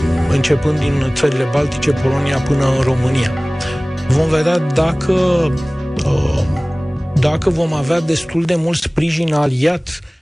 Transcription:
Already playing: fingered electric bass F#1, analog synth pad B3 F#4 C#5 D5
0.18 low woodblock
0.57 kick
0.76 closed hi-hat
0.97 kick
1.56 fingered electric bass F#1, kick, closed hi-hat
1.96 snare
2.17 low woodblock
2.36 fingered electric bass C#2, closed hi-hat
2.77 fingered electric bass F#1, kick
3.17 closed hi-hat
3.37 low woodblock
3.77 kick
3.97 closed hi-hat
4.17 kick
4.76 fingered electric bass C#2, kick, closed hi-hat
5.17 snare
5.57 closed hi-hat
5.97 fingered electric bass F#1, kick
6.37 closed hi-hat
6.56 low woodblock
6.97 kick
7.16 closed hi-hat
7.37 kick
7.96 closed hi-hat

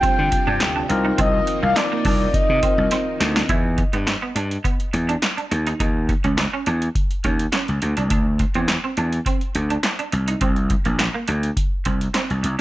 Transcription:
Already playing: string machine C3 F3 G3 F4, tine electric piano C4 D4 F4 G4, soft synth lead G5
0.03 clean electric guitar C4, muted slap bass stroke, kick, closed hi-hat
0.18 slap bass D3
0.32 muted clean electric guitar stroke, kick, closed hi-hat
0.47 slap bass G2, clean electric guitar D4
0.60 slap bass D2, snare, clap, closed hi-hat
0.76 clean electric guitar D4
0.89 slap bass C2, string machine D#3 A#3 D#4, tine electric piano C4 D#4 F4 A#4, muted clean electric guitar stroke, closed hi-hat
1.05 clean electric guitar D#4
1.18 slap bass C2, clean electric guitar C4, soft synth lead D#5, kick, closed hi-hat
1.47 muted clean electric guitar stroke, closed hi-hat
1.63 slap bass C2, clean electric guitar A#3, soft synth lead F5
1.76 soft synth lead D5, muted clean electric guitar stroke, snare, clap, closed hi-hat
1.92 clean electric guitar A#3
2.05 slap bass C2, clean electric guitar D4, kick, open hi-hat
2.34 soft synth lead D#5, muted slap bass stroke, kick, closed hi-hat
2.49 slap bass C3
2.62 tine electric piano C4 D#4 F4 A#4, clean electric guitar C4, kick, closed hi-hat
2.78 slap bass C2
2.91 clean electric guitar C4, snare, closed hi-hat
3.20 slap bass D2, muted clean electric guitar stroke, snare, closed hi-hat
3.36 clean electric guitar D4, snare
3.49 slap bass E2, clean electric guitar E4, kick, closed hi-hat
3.78 muted clean electric guitar stroke, kick, closed hi-hat
3.93 slap bass G2, clean electric guitar B3, closed hi-hat
4.07 muted clean electric guitar stroke, snare, clap, closed hi-hat
4.22 clean electric guitar B3
4.35 slap bass G2, clean electric guitar D4, closed hi-hat
4.51 closed hi-hat
4.64 clean electric guitar B3, kick, closed hi-hat
4.80 closed hi-hat
4.93 slap bass E2, muted clean electric guitar stroke, closed hi-hat
5.09 clean electric guitar D4, closed hi-hat
5.22 snare, clap, closed hi-hat
5.37 clean electric guitar D4, closed hi-hat
5.51 slap bass D#2, muted clean electric guitar stroke, closed hi-hat
5.67 clean electric guitar D#4, closed hi-hat
5.80 slap bass D#2, clean electric guitar D#4, kick, closed hi-hat
6.09 muted clean electric guitar stroke, kick, closed hi-hat
6.24 slap bass C#2, clean electric guitar C#4, closed hi-hat
6.38 muted clean electric guitar stroke, snare, clap, closed hi-hat
6.53 clean electric guitar C#4
6.66 slap bass E2, clean electric guitar D4, closed hi-hat
6.82 closed hi-hat
6.95 kick, closed hi-hat
7.11 closed hi-hat
7.24 slap bass D#2, clean electric guitar C#4, kick, closed hi-hat
7.39 closed hi-hat
7.52 clean electric guitar C#4, snare, clap, closed hi-hat
7.68 slap bass C#2, closed hi-hat
7.82 slap bass D2, muted clean electric guitar stroke, closed hi-hat
7.97 slap bass C2, clean electric guitar D4, closed hi-hat
8.10 slap bass D2, clean electric guitar D4, kick, closed hi-hat
8.39 muted clean electric guitar stroke, kick, closed hi-hat
8.54 slap bass E2, clean electric guitar C4, closed hi-hat
8.68 muted clean electric guitar stroke, snare, clap, closed hi-hat
8.84 clean electric guitar C4
8.97 slap bass E2, clean electric guitar D4, closed hi-hat
9.13 closed hi-hat
9.26 clean electric guitar C4, kick, closed hi-hat
9.41 closed hi-hat
9.55 slap bass D2, muted clean electric guitar stroke, closed hi-hat
9.70 clean electric guitar D4, closed hi-hat
9.83 snare, clap, closed hi-hat
9.99 clean electric guitar D4, closed hi-hat
10.12 slap bass C2, muted clean electric guitar stroke, closed hi-hat
10.28 clean electric guitar D#4, closed hi-hat
10.41 slap bass C2, clean electric guitar C4, kick, closed hi-hat
10.56 closed hi-hat
10.70 muted clean electric guitar stroke, kick, closed hi-hat
10.85 slap bass A#1, clean electric guitar A#3, closed hi-hat
10.99 muted clean electric guitar stroke, snare, clap, closed hi-hat
11.14 clean electric guitar A#3
11.28 slap bass D2, clean electric guitar D4, closed hi-hat
11.43 closed hi-hat
11.57 kick, closed hi-hat
11.85 slap bass C2, clean electric guitar C4, kick, closed hi-hat
12.01 closed hi-hat
12.14 clean electric guitar C4, snare, clap, closed hi-hat
12.30 slap bass C2, closed hi-hat
12.43 slap bass C2, muted clean electric guitar stroke, closed hi-hat

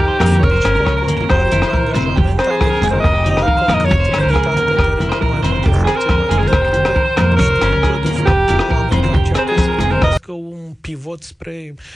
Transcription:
Already playing: clean electric guitar D#4, alto saxophone G4
0.00 clean electric guitar D#3
0.08 clean electric guitar C5
0.19 upright bass F2, clean electric guitar A#3 A#4, cross-stick, closed hi-hat, low conga, low agogo
0.32 high conga
0.40 upright bass F1, clean electric guitar F2 C#5, alto saxophone A#4, kick
0.51 clean electric guitar C5
0.64 upright bass G1, clean electric guitar C#4, cross-stick, closed hi-hat, low agogo
0.74 upright bass C#2, clean electric guitar A#4
0.85 clean electric guitar F3 C#5, kick, cross-stick, low agogo
0.97 clean electric guitar A#4
1.08 upright bass D#2, clean electric guitar A#3, closed hi-hat, high conga, low conga
1.17 clean electric guitar A#4, high conga
1.29 upright bass F1, clean electric guitar F2 G4, alto saxophone C5, kick, cross-stick, low agogo
1.51 upright bass F1, clean electric guitar E4 A#4, closed hi-hat, high conga
1.62 clean electric guitar C5, cross-stick, low agogo
1.72 upright bass A#1, clean electric guitar E3 A#4, kick
1.94 upright bass F1, clean electric guitar C4 C5, closed hi-hat, low conga, low agogo
2.06 clean electric guitar C5, high conga
2.16 upright bass F1, clean electric guitar F2 G4, kick
2.38 clean electric guitar C4, alto saxophone C5, muted clean electric guitar stroke, cross-stick, closed hi-hat, low agogo
2.48 alto saxophone G#4, clean electric guitar C5
2.61 upright bass F2, clean electric guitar F3, kick, cross-stick, low agogo
2.70 clean electric guitar A#4
2.81 upright bass F1, clean electric guitar G#3 G#4, closed hi-hat, high conga, low conga
2.91 clean electric guitar A#4, alto saxophone C5
2.95 high conga
3.00 alto saxophone D#5
3.04 upright bass F1, kick, cross-stick, low agogo
3.14 clean electric guitar G4
3.24 clean electric guitar D#4 G4, closed hi-hat, high conga
3.31 alto saxophone D#5
3.37 cross-stick, low agogo
3.42 alto saxophone F5
3.46 upright bass F2, clean electric guitar D#3 A#4, kick
3.58 clean electric guitar C5
3.68 upright bass F2, clean electric guitar A#3 A#4, cross-stick, closed hi-hat, low conga, low agogo
3.74 alto saxophone D#5
3.80 high conga
3.85 alto saxophone C#5
3.90 upright bass F1, clean electric guitar F2 C#5, kick
4.00 clean electric guitar C5
4.11 upright bass G1, clean electric guitar C#4, cross-stick, closed hi-hat, low agogo
4.20 upright bass C#2, clean electric guitar A#4, alto saxophone C5
4.30 clean electric guitar F3 G#4, alto saxophone A#4
4.35 kick, cross-stick, low agogo
4.45 clean electric guitar A#4
4.55 upright bass D#2, clean electric guitar A#3, closed hi-hat, high conga, low conga
4.67 clean electric guitar A#4, high conga
4.77 upright bass F1, clean electric guitar F2 G4, kick, cross-stick, low agogo
4.99 upright bass F1, clean electric guitar E4, closed hi-hat, high conga
5.09 clean electric guitar C5, cross-stick, low agogo
5.20 upright bass A#1, clean electric guitar E3 A#4, kick
5.33 high conga
5.43 upright bass F1, clean electric guitar C4 C5, closed hi-hat, low conga, low agogo
5.52 clean electric guitar C5, high conga
5.64 upright bass F1, clean electric guitar F2 G4, kick
5.84 clean electric guitar C4 G#4, alto saxophone G#4, cross-stick, closed hi-hat, low agogo
5.96 alto saxophone A#4, clean electric guitar C5
6.09 upright bass F2, kick, cross-stick, low agogo
6.18 clean electric guitar A#4
6.29 upright bass F1, clean electric guitar G#3 G#4, closed hi-hat, high conga, low conga
6.38 alto saxophone G#4, clean electric guitar A#4
6.43 high conga
6.48 alto saxophone C5
6.53 upright bass F1, clean electric guitar F2, kick, cross-stick, low agogo
6.61 clean electric guitar G4
6.73 clean electric guitar G4, muted clean electric guitar stroke, closed hi-hat
6.77 high conga
6.85 cross-stick, low agogo
6.95 upright bass F2, clean electric guitar D#3 A#4, kick
7.05 clean electric guitar C5
7.16 upright bass F2, clean electric guitar A#3 A#4, cross-stick, closed hi-hat, low agogo
7.20 low conga
7.32 high conga
7.36 upright bass F1, clean electric guitar F2 C#5, alto saxophone A#4, kick
7.50 clean electric guitar C5
7.61 upright bass G1, clean electric guitar C#4, cross-stick, closed hi-hat, low agogo
7.71 upright bass C#2, clean electric guitar A#4
7.82 clean electric guitar F3 G#4, kick, cross-stick, low agogo
7.94 clean electric guitar A#4
8.04 upright bass D#2, clean electric guitar A#3, closed hi-hat, high conga, low conga
8.16 clean electric guitar A#4, high conga
8.25 upright bass F1, clean electric guitar F2 G4, alto saxophone G4, kick, cross-stick, low agogo
8.48 upright bass F1, clean electric guitar E4 A#4, closed hi-hat, high conga
8.59 muted clean electric guitar stroke, cross-stick, low agogo
8.69 upright bass A#1, clean electric guitar E3 A#4, kick
8.91 upright bass F1, clean electric guitar C4 C5, closed hi-hat, low conga, low agogo
9.03 clean electric guitar C5, high conga
9.13 upright bass F1, clean electric guitar F2 G4, kick
9.34 clean electric guitar C4 G#4, alto saxophone C5, cross-stick, closed hi-hat, low agogo
9.47 alto saxophone G#4, clean electric guitar C5
9.56 upright bass F2, clean electric guitar F3, kick, cross-stick, low agogo
9.68 clean electric guitar A#4
9.78 upright bass F1, clean electric guitar G#3 G#4, closed hi-hat, high conga, low conga
9.90 clean electric guitar A#4, alto saxophone C5, high conga
10.01 upright bass F1, clean electric guitar F2, alto saxophone D#5, kick, cross-stick, low agogo
10.12 clean electric guitar G4

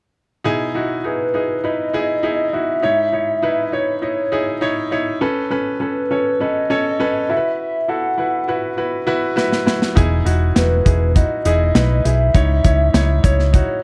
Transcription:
0.44 upright piano B2 D#4 E4 G#4
0.74 upright piano D#4 E4 F#4
1.04 upright piano D#4 E4 G#4, soft synth lead B4
1.34 upright piano D#4 E4 G#4
1.64 upright piano D#4 E4 B4, soft synth lead D#5
1.93 upright piano D#4 E4 G#4
2.23 upright piano D#4 E4 G#4
2.53 upright piano D#4 E4 F#4, soft synth lead E5
2.82 upright piano G#2 D#4 E4 C#5
3.12 upright piano D#4 E4 C#5
3.42 upright piano D#4 E4 B4
3.72 upright piano D#4 E4 C#5, soft synth lead C#5
4.02 upright piano D#4 E4 D#5, soft synth lead C#5
4.32 upright piano D#4 E4 G#4
4.61 upright piano D#4 E4 C#5
4.91 upright piano D#4 E4 C#5
5.21 upright piano C#4 A4 B4
5.50 upright piano C#4 A4 B4
5.80 upright piano C#4 A4 B4, soft synth lead B4
6.11 upright piano C#4 A4 C#5
6.40 upright piano C#4 A4 B4, soft synth lead D#5
6.70 upright piano C#4 A4 C#5
7.00 upright piano C#4 A4 B4
7.29 upright piano E4 F#4 A4, soft synth lead E5
7.37 upright piano B4
7.60 soft synth lead E5
7.88 upright piano E4 F#4 A4, soft synth lead F#5
8.18 upright piano E4 F#4 B4
8.48 upright piano E4 F#4 B4
8.77 upright piano E4 F#4 B4
9.07 upright piano E4 F#4 B4
9.36 upright piano E4 F#4 B4, snare
9.52 snare
9.66 upright piano E4 F#4 B4, snare
9.82 snare
9.95 fingered electric bass E1, upright piano B2 D#4 E4 G#4, kick, closed hi-hat
10.25 fingered electric bass E1, upright piano D#4 E4 F#4, closed hi-hat
10.55 fingered electric bass E1, upright piano D#4 E4 F#4, soft synth lead B4, snare, closed hi-hat
10.85 fingered electric bass E1, upright piano D#4 E4 G#4, kick, closed hi-hat
11.15 upright piano D#4 E4 F#4, soft synth lead D#5, kick, closed hi-hat
11.45 fingered electric bass E1, upright piano D#4 E4 G#4, closed hi-hat
11.75 fingered electric bass B1, upright piano D#4 E4 B4, snare, closed hi-hat
12.04 fingered electric bass B1, upright piano D#4 E4 G#4, soft synth lead E5, closed hi-hat
12.34 fingered electric bass C#2, upright piano G#2 D#4 E4 C#5, kick, closed hi-hat
12.64 fingered electric bass C#2, upright piano D#4 E4 C#5, kick, closed hi-hat
12.93 fingered electric bass C#2, upright piano D#4 E4 C#5, snare, closed hi-hat
13.23 fingered electric bass C#2, upright piano D#4 E4 C#5, soft synth lead C#5, kick, closed hi-hat
13.39 snare
13.53 upright piano D#4 E4 F#4, soft synth lead C#5, kick, closed hi-hat

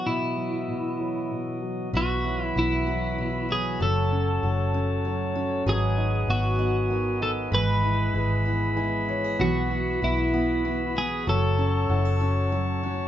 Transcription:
Already playing: grand piano B2 F#3, tonewheel organ B2 E3 F#3 F#4
0.06 grand piano B2, clean electric guitar E4, tonewheel organ D#5
0.37 grand piano F#3
0.68 grand piano B2
1.00 grand piano F#3
1.31 grand piano B2
1.62 grand piano F#3
1.93 fingered electric bass B1, grand piano B2, steel-string acoustic guitar E3, tonewheel organ F#4 B4 E5 B5, clean electric guitar F#4
2.24 grand piano F#3, steel-string acoustic guitar E4
2.45 clean electric guitar E4
2.55 fingered electric bass B1, grand piano B3, clean electric guitar E4, steel-string acoustic guitar F#4
2.87 grand piano F#3, steel-string acoustic guitar B3
3.18 grand piano B2, steel-string acoustic guitar E4
3.49 grand piano F#3, steel-string acoustic guitar F#4, clean electric guitar G#4
3.80 fingered electric bass F#1, steel-string acoustic guitar F#3, grand piano F#3, tonewheel organ A4 C#5 A5, clean electric guitar A4
4.12 steel-string acoustic guitar C#4, grand piano C#4
4.43 fingered electric bass F#1, grand piano F#4, steel-string acoustic guitar A4
4.74 steel-string acoustic guitar A3, grand piano C#4
5.05 grand piano F#3, steel-string acoustic guitar C#4
5.35 grand piano C#4, steel-string acoustic guitar A4
5.66 fingered electric bass G#1, steel-string acoustic guitar F#3, grand piano F#3, tonewheel organ F#4 B4 D#5 G#5, clean electric guitar G#4
5.97 steel-string acoustic guitar D#4, grand piano D#4
6.28 fingered electric bass G#1, grand piano B3, clean electric guitar F#4, steel-string acoustic guitar G#4
6.59 steel-string acoustic guitar B3, grand piano D#4
6.89 grand piano D#3, steel-string acoustic guitar D#4
7.20 grand piano D#4, clean electric guitar A4
7.51 fingered electric bass G#1, steel-string acoustic guitar E3, grand piano G#3, tonewheel organ G#4 B4 E5 B5, clean electric guitar B4
7.83 grand piano E4, steel-string acoustic guitar E4
8.14 fingered electric bass G#1, grand piano G#4, steel-string acoustic guitar G#4
8.45 steel-string acoustic guitar B3, grand piano E4
8.76 grand piano G#3 G#5, steel-string acoustic guitar E4
9.08 grand piano E4 C#5, steel-string acoustic guitar F#4
9.24 steel-string acoustic guitar G#4
9.39 fingered electric bass B1, steel-string acoustic guitar E3, grand piano B3, tonewheel organ F#4 B5, clean electric guitar F#4
9.70 grand piano B3, steel-string acoustic guitar E4
10.02 fingered electric bass B1, grand piano B3, clean electric guitar E4, steel-string acoustic guitar F#4
10.33 steel-string acoustic guitar B3, grand piano B3
10.65 grand piano B3, steel-string acoustic guitar E4
10.96 grand piano B3, steel-string acoustic guitar F#4, clean electric guitar G#4
11.27 fingered electric bass F#1, grand piano F#3, steel-string acoustic guitar F#3, clean electric guitar A4, tonewheel organ C#5 A5 C#6
11.58 grand piano C#4, steel-string acoustic guitar C#4
11.89 fingered electric bass F#1, steel-string acoustic guitar E4, grand piano F#4
12.05 steel-string acoustic guitar F#4
12.20 steel-string acoustic guitar A3, grand piano C#4
12.52 grand piano F#3, steel-string acoustic guitar C#4
12.83 grand piano C#4, steel-string acoustic guitar F#4

